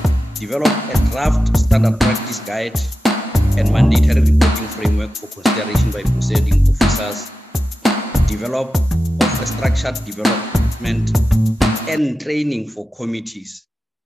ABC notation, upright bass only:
X:1
M:4/4
L:1/16
Q:"Swing 16ths" 1/4=100
K:Edor
V:1 name="Upright bass" clef=bass
A,,,2 z4 A,,, z A,,,2 z A,, z A,, z2 | z6 G,,,3 D,,4 z3 | z6 B,,, z B,,,2 z F,,, z F,,, z2 | z6 E,,, z4 E,,3 A,,,2- |
A,,,2 z4 A,,, z A,,,2 z A,, z A,, z2 |]